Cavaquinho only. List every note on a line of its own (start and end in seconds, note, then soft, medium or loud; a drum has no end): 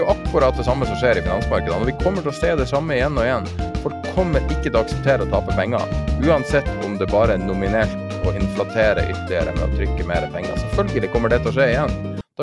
0.09 0.39 A#4 medium
0.09 0.39 C5 medium
0.09 0.38 D#5 medium
0.40 0.53 A#4 soft
0.40 0.54 C5 soft
0.40 0.53 D#5 soft
0.54 0.68 F4 soft
0.54 0.68 A#4 soft
0.54 0.68 C5 medium
0.54 0.67 D#5 soft
0.68 0.82 A#4 medium
0.68 0.83 C5 medium
0.68 0.82 D#5 medium
0.84 0.97 A#4 medium
0.84 0.97 D5 medium
0.84 0.98 F5 medium
0.84 0.97 A5 medium
0.99 1.12 D5 soft
0.99 1.13 F5 soft
0.99 1.12 A5 soft
1.13 muted cavaquinho stroke soft
1.27 1.56 D5 medium
1.27 1.56 F5 medium
1.27 1.55 A5 medium
1.58 1.70 D5 soft
1.58 1.71 F5 soft
1.58 1.71 A5 soft
1.71 1.85 A#4 medium
1.71 1.85 D5 soft
1.71 1.84 F5 soft
1.71 1.83 A5 medium
1.84 1.99 D5 medium
1.84 1.99 F5 medium
1.84 1.98 A5 medium
2.00 2.14 D4 medium
2.00 2.14 G4 medium
2.00 2.14 D5 medium
2.00 2.14 D#5 medium
2.16 2.28 G4 soft
2.16 2.29 D5 soft
2.16 2.28 D#5 soft
2.29 muted cavaquinho stroke soft
2.42 2.72 G4 medium
2.42 2.71 D5 medium
2.42 2.72 D#5 medium
2.73 2.86 G4 soft
2.73 2.87 D5 soft
2.73 2.86 D#5 soft
2.86 3.00 D4 soft
2.86 3.01 G4 soft
2.86 3.00 D5 medium
2.86 3.01 D#5 soft
3.01 3.16 G4 medium
3.01 3.15 D5 medium
3.01 3.16 D#5 medium
3.16 3.30 D#4 medium
3.16 3.30 A4 medium
3.16 3.30 C5 medium
3.16 3.30 F5 medium
3.31 3.44 A4 soft
3.31 3.44 C5 soft
3.31 3.44 F5 soft
3.45 muted cavaquinho stroke soft
3.59 3.88 A4 medium
3.59 3.88 C5 medium
3.59 3.88 F5 medium
3.90 4.02 A4 soft
3.90 4.03 C5 soft
3.90 4.03 F5 medium
4.03 4.17 D#4 soft
4.03 4.17 A4 soft
4.03 4.17 C5 soft
4.03 4.16 F5 soft
4.17 4.32 A4 medium
4.17 4.32 C5 medium
4.17 4.31 F5 medium
4.32 4.46 D#4 medium
4.32 4.47 A4 medium
4.32 4.47 C5 medium
4.32 4.46 F5 medium
4.47 4.61 A4 soft
4.47 4.61 C5 soft
4.47 4.61 F5 soft
4.61 muted cavaquinho stroke soft
4.76 5.05 A4 medium
4.76 5.05 C5 medium
4.76 5.04 F5 medium
5.07 5.19 A4 soft
5.07 5.20 C5 soft
5.07 5.20 F5 soft
5.20 5.34 D#4 soft
5.20 5.34 A4 soft
5.20 5.33 C5 soft
5.20 5.33 F5 soft
5.34 5.48 A4 medium
5.34 5.48 C5 medium
5.34 5.48 F5 medium
5.50 5.63 A4 medium
5.50 5.63 D5 medium
5.50 5.63 G5 medium
5.50 5.63 A#5 medium
5.65 5.78 D5 soft
5.65 5.78 G5 soft
5.65 5.78 A#5 soft
5.78 5.92 A4 soft
5.78 5.92 D5 medium
5.78 5.92 G5 soft
5.78 5.91 A#5 soft
5.93 6.22 D5 medium
5.93 6.21 G5 medium
5.93 6.21 A#5 medium
6.23 6.36 D5 soft
6.23 6.36 G5 soft
6.23 6.36 A#5 soft
6.37 6.50 A4 soft
6.37 6.50 D5 soft
6.37 6.50 G5 medium
6.37 6.49 A#5 medium
6.50 6.65 D5 medium
6.50 6.64 G5 medium
6.50 6.64 A#5 medium
6.66 6.79 F4 medium
6.66 6.80 G4 medium
6.66 6.80 D#5 medium
6.66 6.80 F5 medium
6.82 muted cavaquinho stroke soft
6.94 muted cavaquinho stroke soft
7.09 7.38 G4 medium
7.09 7.37 D#5 medium
7.09 7.37 F5 medium
7.39 7.52 G4 soft
7.39 7.53 D#5 soft
7.39 7.52 F5 soft
7.53 7.66 F4 medium
7.53 7.66 G4 medium
7.53 7.66 D#5 medium
7.53 7.66 F5 medium
7.67 7.81 G4 soft
7.67 7.81 D#5 soft
7.67 7.81 F5 soft
7.82 7.96 D#4 medium
7.82 7.96 A#4 medium
7.82 7.96 C5 medium
7.82 7.96 D#5 medium
7.98 8.11 A#4 soft
7.98 8.11 C5 soft
7.98 8.11 D#5 soft
8.12 8.25 D#4 medium
8.12 8.25 A#4 soft
8.12 8.24 C5 medium
8.12 8.23 D#5 medium
8.24 8.54 A#4 medium
8.24 8.53 C5 medium
8.24 8.53 D#5 medium
8.55 8.68 A#4 soft
8.55 8.69 C5 soft
8.55 8.68 D#5 soft
8.69 8.82 D#4 soft
8.69 8.82 A#4 medium
8.69 8.81 C5 soft
8.69 8.81 D#5 medium
8.82 8.97 A#4 medium
8.82 8.97 C5 medium
8.82 8.96 D#5 medium
8.98 9.12 F4 medium
8.98 9.12 A4 medium
8.98 9.12 C5 medium
8.98 9.12 D#5 medium
9.14 muted cavaquinho stroke soft
9.27 muted cavaquinho stroke soft
9.40 9.70 A4 medium
9.40 9.69 C5 medium
9.40 9.69 D#5 medium
9.72 9.85 A4 soft
9.72 9.85 C5 soft
9.72 9.85 D#5 soft
9.85 9.99 F4 medium
9.85 9.99 A4 medium
9.85 9.99 C5 medium
9.85 9.98 D#5 medium
9.99 10.14 A4 soft
9.99 10.13 C5 soft
9.99 10.13 D#5 soft
10.15 10.28 F#4 medium
10.15 10.28 A4 medium
10.15 10.28 C5 medium
10.15 10.29 D5 medium
10.30 10.42 A4 soft
10.30 10.42 C5 soft
10.30 10.43 D5 soft
10.42 10.56 F#4 soft
10.42 10.56 A4 medium
10.42 10.57 C5 medium
10.42 10.56 D5 medium
10.57 10.86 A4 medium
10.57 10.86 C5 medium
10.57 10.85 D5 medium
10.88 11.01 A4 soft
10.88 11.01 C5 soft
10.88 11.01 D5 soft
11.02 11.15 F#4 soft
11.02 11.15 A4 medium
11.02 11.15 C5 soft
11.02 11.14 D5 medium
11.15 11.30 A4 medium
11.15 11.29 C5 medium
11.15 11.29 D5 medium
11.31 11.44 D#4 medium
11.31 11.44 A#4 medium
11.31 11.45 C5 medium
11.31 11.45 D#5 medium
11.46 muted cavaquinho stroke soft
11.60 muted cavaquinho stroke soft
11.72 12.02 A#4 medium
11.72 12.02 C5 medium
11.72 12.01 D#5 medium
12.04 12.16 A#4 soft
12.04 12.17 C5 soft
12.04 12.17 D#5 soft
12.17 12.21 D#4 medium
12.17 12.21 A#4 medium